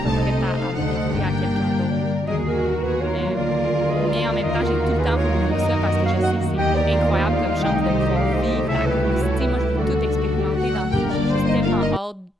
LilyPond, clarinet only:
\new Staff \with { instrumentName = "Clarinet" } { \time 3/4 \key g \minor \tempo 4 = 167 r2. | r2 d''4 | \key ees \minor ees''8 bes'4 ces''8 des''4 | d''4. ees''8 d''4 |
ees''8 bes'4 ces''8 des''4 | ees''4. f''8 ges''8 r8 | \key g \minor g''8 d''4 ees''8 f''4 | g''8 ees''4 f''8 ees''4 |
e''8 b'4 cis''8 b'4 | a'2 fis'4 | g'8 d'4 ees'8 f'8 ees'8 | }